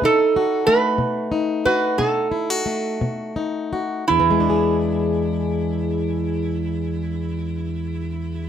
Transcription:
<<
  \new Staff \with { instrumentName = "Resonator guitar played with a steel bar" } { \time 12/8 \key e \mixolydian \tempo 4. = 54 a'4 b'4. b'8 a'2 r4 | e'1. | }
  \new Staff \with { instrumentName = "Steel-string acoustic guitar" } { \time 12/8 \key e \mixolydian << { dis'8 fis'8 a4 dis'8 fis'8 dis'8 e'16 fis'16 a4 dis'8 fis'8 | <e gis d' gis'>1. | } \\ { b,4 r8 b,4 r8 b,4 r8 b,4 r8 | e,1. | } >> }
>>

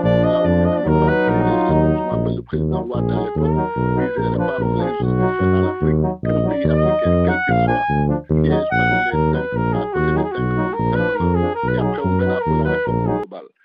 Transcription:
<<
  \new Staff \with { instrumentName = "Flugelhorn" } { \time 2/4 \key ees \minor \tempo 4 = 145 d''8 ees''8 d''8 ees''16 d''16 | bes'8 ces''8 bes'16 ges'16 f'8 | ees'4. r8 | r4 aes'4 |
bes'4. ces''8 | bes'16. d''32 ces''8 bes'8 aes'8 | fis'2~ | fis'8 r8 ees''8 d''8 |
ees''4. ges''8 | f''8 aes''4 r8 | r8 ees''8 ges''4 | bes'8 ces''8 bes'8 aes'8 |
ges'8 aes'16 aes'16 ges'4 | bes'8 ces''8 bes'8 aes'8 | bes'16 b'16 aes'8 bes'8 b'8 | bes'8 ces''8 bes'8 aes'8 | }
  \new Staff \with { instrumentName = "Trombone" } { \time 2/4 \key ees \minor d'2 | ees'2~ | ees'4. r8 | r8 ees'8 r8 ees'8 |
r8 ees'8 r8 ees'8 | r8 d'8 r8 d'8 | r8 dis'8 r8 dis'8 | r8 ees'8 r8 ees'8 |
r8 ees'8 r8 ees'8 | r8 d'8 r8 d'8 | r8 ees'8 r8 ees'8 | r8 ees'8 r8 ees'8 |
r8 ees'8 r8 ees'8 | r8 d'8 r8 d'8 | r8 dis'8 r8 dis'8 | r8 ees'8 r8 ees'8 | }
  \new Staff \with { instrumentName = "Euphonium" } { \clef bass \time 2/4 \key ees \minor f2 | ges2~ | ges4. r8 | r8 ges8 r8 ges8 |
r8 ges8 r8 ges8 | r8 f8 r8 f8 | r8 fis8 r8 fis8 | r8 ges8 r8 ges8 |
r8 ges8 r8 ges8 | r8 f8 r8 f8 | r8 ges8 r8 ges8 | r8 ges8 r8 ges8 |
r8 ges8 r8 ges8 | r8 f8 r8 f8 | r8 fis8 r8 fis8 | r8 ges8 r8 ges8 | }
  \new Staff \with { instrumentName = "Tuba" } { \clef bass \time 2/4 \key ees \minor bes,,4 f,4 | ees,4 bes,,4 | ees,4 bes,,4 | ees,4 bes,,4 |
ees,4 ces,4 | bes,,4 bes,,4 | b,,4 fis,4 | ees,4 bes,,4 |
ees,4 f,4 | bes,,4 d,4 | ees,4 bes,,4 | ees,4 bes,,4 |
ees,4 ces,4 | bes,,4 f,4 | b,,4 fis,4 | ees,4 bes,,4 | }
>>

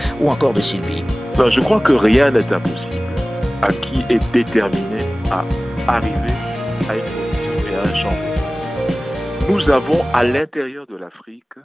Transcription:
<<
  \new Staff \with { instrumentName = "String machine" } { \time 4/4 \key bes \dorian \tempo 4 = 116 << { r1 | r1 | r1 | \key bes \mixolydian <f'' aes'' ees'''>1 |
<g'' d'''>1 | } \\ { r1 | r1 | r1 | bes'1~ |
bes'1 | } >> }
  \new Staff \with { instrumentName = "Soft synth lead" } { \time 4/4 \key bes \dorian r4 g'8 aes'8 bes'8 c''8 ees''8. r16 | r4 bes'4 c''8 bes'4 r8 | r4 g'8 aes'8 bes'4 bes'8 bes'8 | \key bes \mixolydian f''8 ees''8 c''8 bes'8 bes'8 aes'8 f''8 ees''8~ |
ees''8 d''16 c''8. d''8 bes'4 f''8 ees''8 | }
  \new Staff \with { instrumentName = "Clean electric guitar" } { \time 4/4 \key bes \dorian <bes, bes des' f'>8 des'8 f'8 des'8 f'8 bes8 des'8 f'8 | bes,8 des'8 f'8 des'8 f'8 bes8 des'8 f'8 | bes,8 des'8 f'8 des'8 f'8 bes8 des'8 f'8 | \key bes \mixolydian <bes, f'>8 aes8 ees'8 aes8 ees'8 f'8 aes8 ees'8 |
<bes, g'>8 bes8 d'8 bes8 c'16 d'16 g'8 bes4 | }
  \new Staff \with { instrumentName = "Overdriven electric guitar" } { \time 4/4 \key bes \dorian <bes, f bes des' f'>8 <bes des' f'>8 <f bes des' f'>8 <bes des' f'>8 <bes, f bes des' f'>8 <bes des' f'>8 <f bes des' f'>8 <bes des' f'>8 | <bes, f bes des' f'>8 <bes des' f'>8 <f bes des' f'>8 <bes des' f'>8 <bes, f bes des' f'>8 <bes des' f'>8 <f bes des' f'>8 <bes des' f'>8 | <bes, f bes des' f'>8 <bes des' f'>8 <f bes des' f'>8 <bes des' f'>8 <bes, f bes des' f'>8 <bes des' f'>8 <f bes des' f'>8 <bes des' f'>8 | \key bes \mixolydian <bes, ees aes ees' f'>8 <aes ees' f'>8 <ees aes ees' f'>8 <aes ees' f'>8 <bes, ees aes ees' f'>8 <aes ees' f'>8 <ees aes ees' f'>8 <aes ees' f'>8 |
<bes, ees g bes d'>8 <g bes d'>8 <ees g bes d'>8 <g bes d'>8 <bes, ees g bes d'>8 <g bes d'>8 <ees g bes d'>8 <g bes d'>8 | }
  \new Staff \with { instrumentName = "Picked electric bass" } { \clef bass \time 4/4 \key bes \dorian bes,,8 bes,,4 f,8 bes,8 c,8 des,8 des,8 | bes,,8 bes,,4 f,8 bes,8 c,8 des,8 des,8 | bes,,8 bes,,4 f,8 bes,8 c,8 des,8 des,8 | \key bes \mixolydian bes,,8 r16 bes,,8 r16 bes,,8 aes,,8 bes,,8 ees,8 aes,,8 |
bes,,8 r16 bes,,8 r16 bes,,8 g,,8 bes,,8 ees,8 g,,8 | }
  \new DrumStaff \with { instrumentName = "Drums" } \drummode { \time 4/4 <hh bd>8 hh8 <hh sn>8 hh8 <hh bd>8 <hh bd>8 <hh sn>8 hh8 | <hh bd>8 hh8 <hh sn>8 hh8 <hh bd>8 <hh bd>8 <hh sn>8 <hh bd>8 | <hh bd>8 hh8 <hh sn>8 hh8 <hh bd>8 <hh bd>8 sn16 tommh16 toml16 tomfh16 | <cymc bd>8 cymr8 <cymr sn>8 cymr8 <bd cymr>8 <bd cymr>8 <cymr sn>8 <bd cymr>8 |
<bd cymr>8 cymr8 <cymr sn>8 cymr8 <bd cymr>8 <bd cymr>8 <cymr sn>8 cymr8 | }
>>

